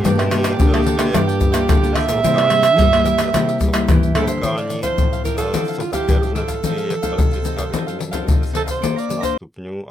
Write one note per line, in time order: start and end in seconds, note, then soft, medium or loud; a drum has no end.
0.00 0.17 F4 medium
0.00 1.97 G4 medium
0.04 0.60 G2 loud
0.04 0.57 G3 medium
0.04 0.28 A#3 medium
0.04 0.28 F4 medium
0.04 0.28 A4 medium
0.04 0.18 A#4 medium
0.04 0.18 D5 medium
0.04 0.17 G5 medium
0.04 pandeiro medium
0.04 shaker medium
0.04 surdo medium
0.18 0.30 A#4 soft
0.18 0.30 D5 medium
0.18 0.30 G5 medium
0.18 pandeiro soft
0.18 tamborim medium
0.18 shaker soft
0.30 0.69 A#3 medium
0.30 0.69 F4 medium
0.30 0.69 A4 medium
0.30 muted cavaquinho stroke soft
0.30 pandeiro medium
0.30 tamborim medium
0.30 shaker medium
0.43 0.72 A#4 medium
0.43 0.71 D5 medium
0.43 0.71 G5 medium
0.43 pandeiro medium
0.43 tamborim medium
0.43 shaker medium
0.60 1.12 D3 medium
0.60 0.83 D3 medium
0.60 pandeiro medium
0.60 shaker medium
0.60 surdo loud
0.73 0.97 A#3 medium
0.73 0.97 F4 medium
0.73 0.97 A4 medium
0.73 0.84 A#4 soft
0.73 0.85 D5 soft
0.73 0.85 G5 medium
0.73 pandeiro soft
0.73 tamborim medium
0.73 shaker soft
0.84 1.10 D3 medium
0.84 0.98 F4 medium
0.84 0.98 A#4 medium
0.84 0.97 D5 medium
0.84 0.96 G5 medium
0.84 pandeiro medium
0.97 1.09 A#3 medium
0.97 1.09 F4 medium
0.97 1.10 A4 medium
0.97 1.12 A#4 medium
0.97 1.12 D5 medium
0.97 1.12 G5 medium
0.97 pandeiro medium
0.97 tamborim medium
0.97 shaker medium
1.13 1.61 G2 loud
1.13 1.66 G3 medium
1.13 1.51 A#3 medium
1.13 1.26 F4 medium
1.13 1.51 F4 medium
1.13 1.51 A4 medium
1.13 1.27 A#4 medium
1.13 1.27 D5 medium
1.13 1.26 G5 medium
1.13 pandeiro medium
1.13 tamborim medium
1.13 shaker medium
1.13 surdo medium
1.27 1.39 A#4 soft
1.27 1.40 D5 soft
1.27 1.40 G5 medium
1.27 pandeiro soft
1.27 shaker soft
1.41 pandeiro medium
1.41 shaker medium
1.41 surdo medium
1.52 1.77 A#3 medium
1.52 1.77 F4 medium
1.52 1.78 A4 medium
1.52 1.67 A#4 medium
1.52 1.67 D5 medium
1.52 1.66 G5 medium
1.52 pandeiro medium
1.52 tamborim medium
1.52 shaker medium
1.67 2.21 D3 medium
1.67 2.04 D3 medium
1.67 1.93 F4 medium
1.67 1.94 A#4 medium
1.67 1.95 D5 medium
1.67 1.95 G5 medium
1.67 pandeiro medium
1.67 tamborim medium
1.67 shaker medium
1.67 surdo loud
1.82 2.19 A#3 medium
1.82 2.20 F4 medium
1.82 2.20 A4 medium
1.82 pandeiro soft
1.82 shaker soft
1.94 2.08 F4 medium
1.94 2.07 A#4 medium
1.94 2.07 D5 medium
1.94 3.88 E5 loud
1.94 2.05 G5 medium
1.94 pandeiro medium
1.94 tamborim medium
2.06 2.21 A#2 medium
2.06 2.22 A#4 soft
2.06 2.22 D5 medium
2.06 2.21 G5 soft
2.06 pandeiro medium
2.06 shaker medium
2.23 2.78 C3 loud
2.23 2.76 C3 soft
2.23 2.47 G3 soft
2.23 2.47 A#3 medium
2.23 2.36 E4 medium
2.23 2.47 E4 medium
2.23 2.36 A#4 medium
2.23 2.37 C5 medium
2.23 2.36 E5 medium
2.23 pandeiro medium
2.23 shaker medium
2.23 surdo medium
2.37 2.49 A#4 soft
2.37 2.49 C5 soft
2.37 2.50 E5 medium
2.37 pandeiro soft
2.37 tamborim medium
2.37 shaker soft
2.50 2.67 G3 medium
2.50 2.67 A#3 medium
2.50 2.68 E4 medium
2.50 pandeiro medium
2.50 tamborim medium
2.62 2.91 A#4 medium
2.62 2.91 C5 medium
2.62 2.90 E5 medium
2.62 pandeiro medium
2.62 tamborim medium
2.62 shaker medium
2.78 3.31 G2 medium
2.78 3.02 G3 medium
2.78 2.87 G3 medium
2.78 2.87 A#3 medium
2.78 2.87 E4 medium
2.78 pandeiro medium
2.78 shaker medium
2.78 surdo loud
2.92 3.30 G3 medium
2.92 3.30 A#3 medium
2.92 3.30 E4 medium
2.92 3.04 A#4 soft
2.92 3.05 C5 soft
2.92 3.05 E5 soft
2.92 pandeiro soft
2.92 tamborim medium
2.92 shaker soft
3.05 3.29 G3 medium
3.05 3.18 E4 medium
3.05 3.19 A#4 soft
3.05 3.17 C5 medium
3.05 3.17 E5 medium
3.05 pandeiro medium
3.05 shaker medium
3.18 3.33 A#4 medium
3.18 3.32 C5 medium
3.18 3.32 E5 medium
3.18 pandeiro medium
3.18 tamborim medium
3.18 shaker medium
3.33 3.57 C3 loud
3.33 3.86 C3 medium
3.33 3.71 G3 medium
3.33 3.71 A#3 medium
3.33 3.46 E4 medium
3.33 3.71 E4 medium
3.33 3.46 A#4 medium
3.33 3.47 C5 medium
3.33 3.46 E5 medium
3.33 pandeiro medium
3.33 tamborim medium
3.33 shaker medium
3.33 surdo medium
3.47 3.59 A#4 soft
3.47 3.60 C5 soft
3.47 3.60 E5 medium
3.47 pandeiro soft
3.47 shaker soft
3.60 3.85 G3 medium
3.60 muted cavaquinho stroke soft
3.60 pandeiro medium
3.60 shaker medium
3.60 surdo medium
3.73 4.11 G3 medium
3.73 4.11 A#3 medium
3.73 4.11 E4 medium
3.73 3.88 A#4 medium
3.73 3.87 C5 medium
3.73 3.87 E5 medium
3.73 pandeiro medium
3.73 tamborim medium
3.73 shaker medium
3.88 4.41 G2 medium
3.88 4.13 E3 medium
3.88 4.15 E4 medium
3.88 4.15 A#4 medium
3.88 4.15 C5 medium
3.88 4.16 E5 medium
3.88 pandeiro medium
3.88 tamborim medium
3.88 shaker medium
3.88 surdo loud
4.03 pandeiro soft
4.03 shaker soft
4.14 4.40 D3 medium
4.14 4.41 G3 soft
4.14 4.41 A#3 medium
4.14 4.41 E4 medium
4.14 4.29 E4 medium
4.14 4.29 A4 medium
4.14 4.29 A#4 medium
4.14 4.28 C5 medium
4.14 4.27 E5 medium
4.14 pandeiro medium
4.14 tamborim medium
4.27 4.43 A#4 soft
4.27 4.59 C5 loud
4.27 4.42 C5 soft
4.27 4.42 E5 soft
4.27 pandeiro medium
4.27 shaker medium
4.43 4.96 D3 medium
4.43 4.80 F3 soft
4.43 4.80 C4 soft
4.43 4.56 D4 medium
4.43 4.80 E4 medium
4.43 4.57 A4 medium
4.43 4.57 C5 medium
4.43 4.56 F5 medium
4.43 pandeiro medium
4.43 shaker medium
4.43 surdo soft
4.57 4.70 A4 soft
4.57 4.70 C5 soft
4.57 4.82 D5 medium
4.57 4.70 F5 soft
4.57 pandeiro soft
4.57 shaker soft
4.70 muted cavaquinho stroke soft
4.70 pandeiro medium
4.70 shaker medium
4.83 5.21 F3 medium
4.83 5.21 C4 medium
4.83 5.21 E4 medium
4.83 5.12 A4 soft
4.83 5.22 C5 medium
4.83 5.11 C5 medium
4.83 5.10 F5 medium
4.83 pandeiro medium
4.83 shaker medium
4.83 surdo soft
4.98 5.50 A2 medium
4.98 pandeiro medium
4.98 shaker medium
4.98 surdo medium
5.12 5.25 A4 soft
5.12 5.25 C5 soft
5.12 5.25 F5 soft
5.12 pandeiro soft
5.12 shaker soft
5.24 5.41 F3 soft
5.24 5.41 C4 medium
5.24 5.38 D4 soft
5.24 5.42 E4 medium
5.24 5.39 A4 soft
5.24 5.37 A#4 medium
5.24 5.38 C5 soft
5.24 5.37 F5 medium
5.24 pandeiro soft
5.24 shaker medium
5.24 surdo soft
5.38 5.81 A4 medium
5.38 5.53 A4 soft
5.38 5.52 C5 medium
5.38 5.52 F5 medium
5.38 pandeiro medium
5.38 shaker medium
5.38 surdo soft
5.53 6.06 D3 medium
5.53 5.79 F3 medium
5.53 5.79 C4 medium
5.53 5.66 D4 medium
5.53 5.80 E4 medium
5.53 5.67 A4 medium
5.53 5.67 C5 medium
5.53 5.67 F5 medium
5.53 pandeiro medium
5.53 shaker medium
5.53 surdo medium
5.68 5.80 A4 soft
5.68 5.81 C5 soft
5.68 5.81 F5 soft
5.68 pandeiro soft
5.68 shaker soft
5.80 5.93 F4 medium
5.80 muted cavaquinho stroke soft
5.80 pandeiro medium
5.93 6.31 F3 medium
5.93 6.31 C4 medium
5.93 6.31 E4 medium
5.93 6.32 G4 medium
5.93 6.08 A4 soft
5.93 6.07 C5 medium
5.93 6.07 F5 medium
5.93 pandeiro medium
5.93 shaker medium
5.93 surdo soft
6.08 6.61 A2 medium
6.08 6.34 D4 soft
6.08 6.35 A4 medium
6.08 6.36 C5 soft
6.08 6.36 F5 soft
6.08 pandeiro medium
6.08 shaker medium
6.08 surdo medium
6.23 pandeiro soft
6.23 shaker soft
6.35 6.59 F3 soft
6.35 6.59 C4 medium
6.35 6.48 D4 medium
6.35 6.59 E4 medium
6.35 8.24 A4 medium
6.35 6.49 A4 medium
6.35 6.48 C5 medium
6.35 6.47 F5 medium
6.35 pandeiro medium
6.48 6.63 A4 soft
6.48 6.62 C5 soft
6.48 6.61 F5 soft
6.48 pandeiro medium
6.48 shaker medium
6.48 surdo soft
6.63 7.16 F3 medium
6.63 6.89 C4 soft
6.63 6.76 D#4 medium
6.63 6.89 D#4 soft
6.63 6.76 A4 medium
6.63 6.89 A4 soft
6.63 6.77 C5 medium
6.63 6.76 F5 medium
6.63 pandeiro medium
6.63 shaker medium
6.63 surdo medium
6.77 6.89 A4 soft
6.77 6.89 C5 soft
6.77 6.89 F5 soft
6.77 pandeiro soft
6.77 shaker soft
6.90 muted cavaquinho stroke soft
6.90 pandeiro soft
7.02 7.40 C4 medium
7.02 7.41 D#4 medium
7.02 7.41 A4 medium
7.02 7.31 A4 medium
7.02 7.31 C5 medium
7.02 7.30 F5 medium
7.02 pandeiro medium
7.02 shaker medium
7.02 surdo soft
7.18 7.70 C3 medium
7.18 pandeiro medium
7.18 shaker medium
7.18 surdo medium
7.32 7.43 A4 soft
7.32 7.44 C5 soft
7.32 7.45 F5 soft
7.32 pandeiro soft
7.32 shaker soft
7.44 7.62 C4 soft
7.44 7.58 D#4 soft
7.44 7.62 D#4 medium
7.44 7.58 A4 soft
7.44 7.62 A4 medium
7.44 7.57 C5 soft
7.44 7.55 F5 medium
7.44 pandeiro medium
7.44 shaker medium
7.56 7.72 A4 medium
7.56 7.71 C5 medium
7.56 7.71 F5 medium
7.56 pandeiro medium
7.56 shaker medium
7.56 surdo soft
7.72 8.26 F3 medium
7.72 7.99 C4 medium
7.72 7.85 D#4 medium
7.72 8.00 D#4 soft
7.72 7.86 A4 medium
7.72 8.00 A4 medium
7.72 7.86 C5 medium
7.72 7.85 F5 medium
7.72 pandeiro medium
7.72 shaker medium
7.72 surdo medium
7.87 7.98 A4 soft
7.87 7.99 C5 soft
7.87 7.99 F5 soft
7.87 pandeiro soft
7.87 shaker soft
7.99 muted cavaquinho stroke soft
7.99 pandeiro medium
8.11 8.51 C4 medium
8.11 8.51 D#4 medium
8.11 8.26 A4 medium
8.11 8.51 A4 medium
8.11 8.26 C5 medium
8.11 8.26 F5 medium
8.11 pandeiro medium
8.11 shaker medium
8.11 surdo soft
8.27 8.81 C3 medium
8.27 8.52 D#4 soft
8.27 8.53 A4 soft
8.27 8.54 C5 soft
8.27 8.54 F5 medium
8.27 pandeiro medium
8.27 shaker medium
8.27 surdo loud
8.43 pandeiro soft
8.43 shaker soft
8.53 8.79 C4 soft
8.53 8.67 D#4 medium
8.53 8.79 D#4 medium
8.53 8.67 A4 medium
8.53 8.79 A4 medium
8.53 8.62 A4 medium
8.53 8.66 C5 medium
8.53 8.65 F5 medium
8.53 pandeiro medium
8.66 8.80 A4 soft
8.66 8.81 C5 soft
8.66 8.80 F5 soft
8.66 pandeiro medium
8.66 shaker medium
8.66 surdo soft
8.70 9.01 C5 medium
8.82 9.35 A#3 medium
8.82 9.20 D4 soft
8.82 8.95 A4 medium
8.82 9.20 A4 soft
8.82 9.20 C5 medium
8.82 8.95 D5 medium
8.82 8.96 F5 medium
8.82 8.95 A#5 medium
8.82 pandeiro medium
8.82 shaker medium
8.82 surdo soft
8.96 9.08 D5 soft
8.96 9.24 D5 medium
8.96 9.08 F5 soft
8.96 9.09 A#5 soft
8.96 pandeiro soft
8.96 shaker soft
9.09 muted cavaquinho stroke soft
9.09 pandeiro medium
9.09 shaker medium
9.21 9.38 D4 medium
9.21 9.38 A4 medium
9.21 9.38 C5 medium
9.21 9.38 D5 soft
9.21 9.38 F5 medium
9.21 9.38 A#5 medium
9.21 pandeiro medium
9.21 shaker medium
9.21 surdo soft
9.25 9.37 C5 medium